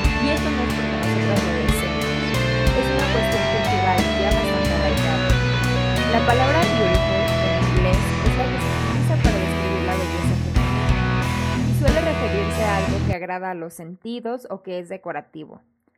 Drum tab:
CC |----------------|----------------|----------------|x---------------|
RD |x-x-x-x-x-x-x-x-|x-x-x-x-x-x-x-x-|x-x-x-x-x-x-x---|----------------|
HH |----------------|----------------|----------------|----o---o---o---|
SD |-------oo-------|--------o-------|-------oo-----o-|--------o-------|
BD |o---------o-----|o---------o-----|o---------o----o|o-o-----o-------|

CC |----------------|
RD |----------------|
HH |o---o---o---o---|
SD |--------o-----o-|
BD |o-o-----o-------|